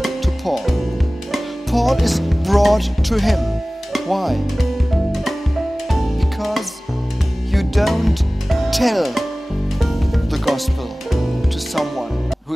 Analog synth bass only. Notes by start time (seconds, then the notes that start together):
0.69 B1
1.67 B1
1.99 E2
2.53 C2
2.65 B1
2.98 G#1
3.29 A1
4.28 G1
4.93 G1
5.91 A1
6.89 B1
7.76 B1
7.86 E2
8.21 G1
8.52 A1
9.50 G1
9.82 F#1
10.14 A1
11.12 B1
12.10 B1